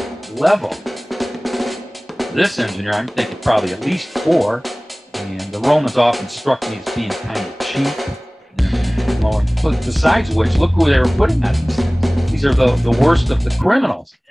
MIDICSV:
0, 0, Header, 1, 3, 480
1, 0, Start_track
1, 0, Tempo, 491803
1, 702, Time_signature, 4, 2, 24, 8
1, 13292, End_track
2, 0, Start_track
2, 0, Title_t, "Fingered electric bass"
2, 0, Program_c, 0, 33
2, 8382, Note_on_c, 0, 34, 104
2, 9057, Note_off_c, 0, 34, 0
2, 9099, Note_on_c, 0, 34, 94
2, 9579, Note_off_c, 0, 34, 0
2, 9579, Note_on_c, 0, 29, 84
2, 10016, Note_off_c, 0, 29, 0
2, 10061, Note_on_c, 0, 29, 77
2, 10976, Note_off_c, 0, 29, 0
2, 11022, Note_on_c, 0, 34, 97
2, 11262, Note_off_c, 0, 34, 0
2, 11262, Note_on_c, 0, 39, 81
2, 11446, Note_off_c, 0, 39, 0
2, 11501, Note_on_c, 0, 29, 88
2, 11937, Note_off_c, 0, 29, 0
2, 11983, Note_on_c, 0, 32, 92
2, 12166, Note_off_c, 0, 32, 0
2, 12223, Note_on_c, 0, 34, 102
2, 12897, Note_off_c, 0, 34, 0
2, 12941, Note_on_c, 0, 34, 96
2, 13292, Note_off_c, 0, 34, 0
2, 13292, End_track
3, 0, Start_track
3, 0, Title_t, "Drums"
3, 224, Note_on_c, 9, 42, 55
3, 322, Note_off_c, 9, 42, 0
3, 358, Note_on_c, 9, 42, 41
3, 452, Note_off_c, 9, 42, 0
3, 452, Note_on_c, 9, 42, 64
3, 550, Note_off_c, 9, 42, 0
3, 699, Note_on_c, 9, 36, 112
3, 702, Note_on_c, 9, 42, 82
3, 797, Note_off_c, 9, 36, 0
3, 800, Note_off_c, 9, 42, 0
3, 838, Note_on_c, 9, 38, 53
3, 936, Note_off_c, 9, 38, 0
3, 941, Note_on_c, 9, 42, 67
3, 1039, Note_off_c, 9, 42, 0
3, 1079, Note_on_c, 9, 38, 49
3, 1173, Note_on_c, 9, 42, 85
3, 1175, Note_off_c, 9, 38, 0
3, 1175, Note_on_c, 9, 38, 102
3, 1270, Note_off_c, 9, 42, 0
3, 1272, Note_off_c, 9, 38, 0
3, 1313, Note_on_c, 9, 36, 90
3, 1411, Note_off_c, 9, 36, 0
3, 1415, Note_on_c, 9, 38, 72
3, 1427, Note_on_c, 9, 42, 64
3, 1494, Note_off_c, 9, 38, 0
3, 1494, Note_off_c, 9, 42, 0
3, 1494, Note_on_c, 9, 38, 76
3, 1494, Note_on_c, 9, 42, 65
3, 1558, Note_off_c, 9, 42, 0
3, 1558, Note_on_c, 9, 42, 68
3, 1559, Note_off_c, 9, 38, 0
3, 1559, Note_on_c, 9, 38, 94
3, 1618, Note_off_c, 9, 38, 0
3, 1618, Note_on_c, 9, 38, 79
3, 1621, Note_off_c, 9, 42, 0
3, 1621, Note_on_c, 9, 42, 72
3, 1662, Note_off_c, 9, 42, 0
3, 1662, Note_on_c, 9, 42, 95
3, 1715, Note_off_c, 9, 38, 0
3, 1760, Note_off_c, 9, 42, 0
3, 1901, Note_on_c, 9, 42, 62
3, 1998, Note_off_c, 9, 42, 0
3, 2043, Note_on_c, 9, 36, 92
3, 2140, Note_off_c, 9, 36, 0
3, 2143, Note_on_c, 9, 38, 107
3, 2146, Note_on_c, 9, 42, 90
3, 2240, Note_off_c, 9, 38, 0
3, 2244, Note_off_c, 9, 42, 0
3, 2385, Note_on_c, 9, 42, 64
3, 2483, Note_off_c, 9, 42, 0
3, 2522, Note_on_c, 9, 38, 53
3, 2613, Note_on_c, 9, 42, 89
3, 2620, Note_off_c, 9, 38, 0
3, 2626, Note_on_c, 9, 36, 92
3, 2710, Note_off_c, 9, 42, 0
3, 2723, Note_off_c, 9, 36, 0
3, 2855, Note_on_c, 9, 42, 59
3, 2953, Note_off_c, 9, 42, 0
3, 3007, Note_on_c, 9, 36, 87
3, 3102, Note_on_c, 9, 42, 83
3, 3104, Note_off_c, 9, 36, 0
3, 3107, Note_on_c, 9, 38, 109
3, 3200, Note_off_c, 9, 42, 0
3, 3205, Note_off_c, 9, 38, 0
3, 3241, Note_on_c, 9, 36, 92
3, 3338, Note_off_c, 9, 36, 0
3, 3343, Note_on_c, 9, 42, 60
3, 3440, Note_off_c, 9, 42, 0
3, 3481, Note_on_c, 9, 38, 51
3, 3578, Note_off_c, 9, 38, 0
3, 3581, Note_on_c, 9, 42, 84
3, 3678, Note_off_c, 9, 42, 0
3, 3722, Note_on_c, 9, 38, 42
3, 3819, Note_off_c, 9, 38, 0
3, 3822, Note_on_c, 9, 46, 73
3, 3826, Note_on_c, 9, 36, 100
3, 3920, Note_off_c, 9, 46, 0
3, 3924, Note_off_c, 9, 36, 0
3, 4056, Note_on_c, 9, 38, 114
3, 4063, Note_on_c, 9, 42, 86
3, 4154, Note_off_c, 9, 38, 0
3, 4161, Note_off_c, 9, 42, 0
3, 4203, Note_on_c, 9, 38, 50
3, 4300, Note_off_c, 9, 38, 0
3, 4302, Note_on_c, 9, 42, 56
3, 4400, Note_off_c, 9, 42, 0
3, 4534, Note_on_c, 9, 38, 51
3, 4539, Note_on_c, 9, 42, 84
3, 4631, Note_off_c, 9, 38, 0
3, 4636, Note_off_c, 9, 42, 0
3, 4780, Note_on_c, 9, 42, 68
3, 4877, Note_off_c, 9, 42, 0
3, 5017, Note_on_c, 9, 38, 51
3, 5019, Note_on_c, 9, 42, 85
3, 5115, Note_off_c, 9, 38, 0
3, 5117, Note_off_c, 9, 42, 0
3, 5265, Note_on_c, 9, 42, 71
3, 5362, Note_off_c, 9, 42, 0
3, 5399, Note_on_c, 9, 42, 45
3, 5497, Note_off_c, 9, 42, 0
3, 5501, Note_on_c, 9, 42, 84
3, 5504, Note_on_c, 9, 38, 58
3, 5599, Note_off_c, 9, 42, 0
3, 5602, Note_off_c, 9, 38, 0
3, 5734, Note_on_c, 9, 42, 69
3, 5832, Note_off_c, 9, 42, 0
3, 5983, Note_on_c, 9, 38, 65
3, 5983, Note_on_c, 9, 42, 91
3, 6081, Note_off_c, 9, 38, 0
3, 6081, Note_off_c, 9, 42, 0
3, 6219, Note_on_c, 9, 42, 65
3, 6317, Note_off_c, 9, 42, 0
3, 6460, Note_on_c, 9, 42, 88
3, 6461, Note_on_c, 9, 38, 75
3, 6557, Note_off_c, 9, 42, 0
3, 6559, Note_off_c, 9, 38, 0
3, 6698, Note_on_c, 9, 42, 64
3, 6703, Note_on_c, 9, 38, 81
3, 6795, Note_off_c, 9, 42, 0
3, 6801, Note_off_c, 9, 38, 0
3, 6929, Note_on_c, 9, 38, 85
3, 6943, Note_on_c, 9, 42, 80
3, 7027, Note_off_c, 9, 38, 0
3, 7040, Note_off_c, 9, 42, 0
3, 7175, Note_on_c, 9, 42, 64
3, 7177, Note_on_c, 9, 38, 86
3, 7272, Note_off_c, 9, 42, 0
3, 7275, Note_off_c, 9, 38, 0
3, 7419, Note_on_c, 9, 38, 102
3, 7423, Note_on_c, 9, 42, 89
3, 7517, Note_off_c, 9, 38, 0
3, 7521, Note_off_c, 9, 42, 0
3, 7562, Note_on_c, 9, 38, 76
3, 7657, Note_on_c, 9, 42, 89
3, 7659, Note_off_c, 9, 38, 0
3, 7668, Note_on_c, 9, 38, 101
3, 7755, Note_off_c, 9, 42, 0
3, 7765, Note_off_c, 9, 38, 0
3, 7792, Note_on_c, 9, 38, 92
3, 7889, Note_off_c, 9, 38, 0
3, 8382, Note_on_c, 9, 36, 118
3, 8382, Note_on_c, 9, 42, 93
3, 8387, Note_on_c, 9, 49, 101
3, 8479, Note_off_c, 9, 42, 0
3, 8480, Note_off_c, 9, 36, 0
3, 8484, Note_off_c, 9, 49, 0
3, 8520, Note_on_c, 9, 38, 49
3, 8617, Note_off_c, 9, 38, 0
3, 8626, Note_on_c, 9, 42, 64
3, 8723, Note_off_c, 9, 42, 0
3, 8761, Note_on_c, 9, 38, 47
3, 8859, Note_off_c, 9, 38, 0
3, 8861, Note_on_c, 9, 38, 105
3, 8864, Note_on_c, 9, 42, 89
3, 8959, Note_off_c, 9, 38, 0
3, 8961, Note_off_c, 9, 42, 0
3, 8997, Note_on_c, 9, 36, 112
3, 9095, Note_off_c, 9, 36, 0
3, 9096, Note_on_c, 9, 42, 66
3, 9193, Note_off_c, 9, 42, 0
3, 9243, Note_on_c, 9, 42, 48
3, 9341, Note_off_c, 9, 42, 0
3, 9341, Note_on_c, 9, 42, 88
3, 9438, Note_off_c, 9, 42, 0
3, 9479, Note_on_c, 9, 38, 39
3, 9577, Note_off_c, 9, 38, 0
3, 9584, Note_on_c, 9, 42, 63
3, 9681, Note_off_c, 9, 42, 0
3, 9722, Note_on_c, 9, 36, 85
3, 9820, Note_off_c, 9, 36, 0
3, 9821, Note_on_c, 9, 38, 117
3, 9821, Note_on_c, 9, 42, 88
3, 9919, Note_off_c, 9, 38, 0
3, 9919, Note_off_c, 9, 42, 0
3, 10062, Note_on_c, 9, 42, 61
3, 10160, Note_off_c, 9, 42, 0
3, 10196, Note_on_c, 9, 38, 47
3, 10293, Note_off_c, 9, 38, 0
3, 10299, Note_on_c, 9, 36, 119
3, 10301, Note_on_c, 9, 42, 92
3, 10397, Note_off_c, 9, 36, 0
3, 10398, Note_off_c, 9, 42, 0
3, 10543, Note_on_c, 9, 42, 71
3, 10641, Note_off_c, 9, 42, 0
3, 10682, Note_on_c, 9, 36, 105
3, 10779, Note_off_c, 9, 36, 0
3, 10780, Note_on_c, 9, 42, 87
3, 10784, Note_on_c, 9, 38, 104
3, 10877, Note_off_c, 9, 42, 0
3, 10881, Note_off_c, 9, 38, 0
3, 10917, Note_on_c, 9, 36, 92
3, 11015, Note_off_c, 9, 36, 0
3, 11021, Note_on_c, 9, 42, 62
3, 11118, Note_off_c, 9, 42, 0
3, 11164, Note_on_c, 9, 38, 49
3, 11260, Note_on_c, 9, 42, 89
3, 11261, Note_off_c, 9, 38, 0
3, 11358, Note_off_c, 9, 42, 0
3, 11403, Note_on_c, 9, 38, 40
3, 11497, Note_on_c, 9, 42, 78
3, 11499, Note_off_c, 9, 38, 0
3, 11499, Note_on_c, 9, 38, 112
3, 11594, Note_off_c, 9, 42, 0
3, 11597, Note_off_c, 9, 38, 0
3, 11741, Note_on_c, 9, 42, 93
3, 11743, Note_on_c, 9, 38, 113
3, 11839, Note_off_c, 9, 42, 0
3, 11841, Note_off_c, 9, 38, 0
3, 11875, Note_on_c, 9, 38, 54
3, 11973, Note_off_c, 9, 38, 0
3, 11982, Note_on_c, 9, 42, 59
3, 12079, Note_off_c, 9, 42, 0
3, 12223, Note_on_c, 9, 36, 120
3, 12223, Note_on_c, 9, 42, 91
3, 12320, Note_off_c, 9, 42, 0
3, 12321, Note_off_c, 9, 36, 0
3, 12358, Note_on_c, 9, 38, 59
3, 12455, Note_off_c, 9, 38, 0
3, 12463, Note_on_c, 9, 42, 68
3, 12560, Note_off_c, 9, 42, 0
3, 12605, Note_on_c, 9, 38, 58
3, 12701, Note_off_c, 9, 38, 0
3, 12701, Note_on_c, 9, 38, 116
3, 12705, Note_on_c, 9, 42, 93
3, 12799, Note_off_c, 9, 38, 0
3, 12803, Note_off_c, 9, 42, 0
3, 12841, Note_on_c, 9, 36, 105
3, 12938, Note_off_c, 9, 36, 0
3, 12942, Note_on_c, 9, 42, 68
3, 13040, Note_off_c, 9, 42, 0
3, 13080, Note_on_c, 9, 42, 46
3, 13177, Note_off_c, 9, 42, 0
3, 13179, Note_on_c, 9, 42, 95
3, 13276, Note_off_c, 9, 42, 0
3, 13292, End_track
0, 0, End_of_file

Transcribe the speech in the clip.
level? This engineer, I'm thinking probably at least four. And the Romans often struck me as being kind of cheap and, and, and lowering. But besides which, look who they were putting on these things. These are the, the worst of the criminals.